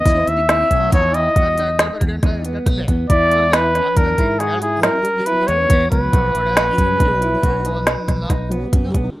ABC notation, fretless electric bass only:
X:1
M:7/4
L:1/8
Q:1/4=138
K:B
V:1 name="Fretless electric bass" clef=bass
E,, D,,2 B,,, E,,2 E,,3 E,, E,,2 B,,, E,, | E,,4 E,, G,,4 z2 E,, E,, C,, | B,,, A,,,2 F,, B,,,2 B,,,3 B,,, B,,,2 F,, B,,, |]